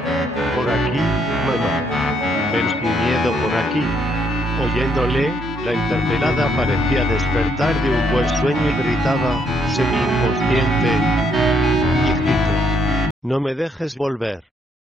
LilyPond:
<<
  \new Staff \with { instrumentName = "Pipe organ" } { \time 6/8 \key a \major \tempo 4. = 64 << { cis''8 b'8 d''8 e''4. | fis''4. gis''4. | a''2~ a''8 r8 | fis''2. |
e''8 d''8 e''8 fis''8. gis''16 a''16 b''16 | gis''4. fis''16 e''16 fis''16 gis''16 fis''16 e''16 | dis''8 gis''8 fis''8 e''4. | } \\ { cis'8 d'16 e'16 d'8 cis'8. b16 cis'8 | b8 cis'8 d'8 e'8. fis'16 e'16 d'16 | cis'16 b16 cis'16 d'16 e'16 d'16 cis'16 b16 cis'16 d'16 e'16 fis'16 | e'8 e'16 fis'16 e'8 d'8. cis'16 d'8 |
e'8. a16 b8 cis'4. | e'16 dis'16 cis'16 b16 a16 b16 cis'4. | dis'4. e'8 dis'8 cis'8 | } >> }
  \new Staff \with { instrumentName = "Pipe organ" } { \clef bass \time 6/8 \key a \major <e, e>8 <cis, cis>8 <b,, b,>8 <a,, a,>8 <cis, cis>8 <e, e>8 | <d, d>8 <fis, fis>16 <gis, gis>16 <fis, fis>8 <e, e>8. <d, d>16 <e, e>8 | <a,, a,>2~ <a,, a,>8 r8 | <a,, a,>16 <gis,, gis,>16 <fis,, fis,>16 <e,, e,>16 <d,, d,>16 <e,, e,>16 <fis,, fis,>4. |
<gis,, gis,>4. <a,, a,>8 <gis,, gis,>8 <fis,, fis,>8 | <e,, e,>8 <b,, b,>16 <cis, cis>16 <b,, b,>8 <a,, a,>8. <gis,, gis,>16 <a,, a,>8 | <b,, b,>8. <e,, e,>16 <fis,, fis,>8 <gis,, gis,>4. | }
>>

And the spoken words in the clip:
Por aquí, mamá. Ven sin miedo por aquí. Oyéndole, la interpelada parecía despertar de un buen sueño y gritaba, semi-inconsciente. Hijito. No me dejes volver.